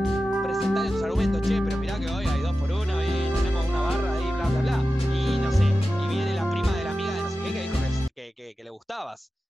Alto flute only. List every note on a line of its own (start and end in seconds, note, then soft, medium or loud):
0.00 0.92 G4 loud
0.91 1.17 A4 medium
1.17 1.95 G4 medium
2.84 3.60 G4 medium
3.66 3.95 F4 medium
3.93 4.22 G4 medium
4.21 4.50 F4 medium
4.49 5.01 G4 medium
5.02 5.79 G4 medium
5.86 6.14 F4 medium
6.13 6.38 G4 medium
6.39 6.69 F4 medium
6.68 7.48 G4 medium